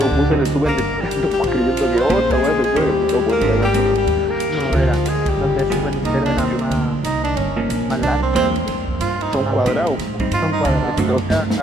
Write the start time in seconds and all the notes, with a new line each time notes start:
0.00 D3 D4, ride
0.11 D2
0.31 D3 F#3 C4 D#4
0.45 snare, hi-hat pedal, ride
0.65 A#3 A#4, kick
0.77 G1, ride
0.98 G3 G4
1.11 hi-hat pedal, ride
1.31 G3 G4, snare, ride
1.43 A#1 F3, ride
1.48 F4
1.77 hi-hat pedal, ride
1.97 C4 C5, ride
2.09 A#1 A#3 C#4 G#4 C5, ride
2.30 G#3 G#4, kick, ride
2.43 hi-hat pedal
2.64 G#3 G#4, ride
2.75 D#2 D#3 G3 C#4 G4 C5, ride
3.09 hi-hat pedal, ride
3.29 A#3 A#4, ride
3.41 G#1 G#3 C4 D4 G4, ride
3.62 G3 G4
3.74 G#3 C4 D4 G4, hi-hat pedal, ride
3.95 G3 G4, ride
4.06 D#2, ride
4.28 A#3 A#4
4.40 hi-hat pedal, ride
4.60 ride
4.72 D2 F3 F4, ride
4.93 snare, ride
5.06 G#3 G#4, hi-hat pedal, ride
5.26 G3 G4, kick, ride
5.37 G1
5.59 ride
5.70 G3 B3 F4 G#4, hi-hat pedal, ride
5.93 ride
6.03 C2 F3 A#3 D#4, ride
6.25 D4, ride
6.37 D#2 C4, hi-hat pedal, ride
6.59 ride
6.70 D2, ride
7.03 C2 D#4, hi-hat pedal, ride
7.24 D4, ride
7.36 G1 C#4, ride
7.56 F3 A#3 C#4
7.69 A#1, hi-hat pedal, ride
7.90 snare, ride
8.02 C2 D4, ride
8.22 C4
8.35 E2 G#3 A#3 C4 E4, hi-hat pedal, ride
8.56 ride
8.67 F2, ride
8.88 kick
9.00 G2 F4, hi-hat pedal, ride
9.21 D#4, ride
9.33 G#2 C4, ride
9.65 A#2 F3 G#3 D#4 G4, hi-hat pedal, ride
9.87 ride
9.98 A2, snare, ride
10.19 G3 C4 D#4, kick, ride
10.31 G2 F4, hi-hat pedal, ride
10.52 D#4
10.65 D2 D4, ride
10.84 muted upright bass stroke
10.97 F#2 D3 A3 C4 F#4, hi-hat pedal, ride
11.18 ride
11.30 G2, snare
11.50 snare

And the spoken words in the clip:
lo puse en el Super Nintendo pues, creyendo que oh esta weá se puede, no pues ni cagando no. No, era donde el Super Nintendo era más, más largo, ¿sí? Son cuadrados. Son cuadrados. O sea,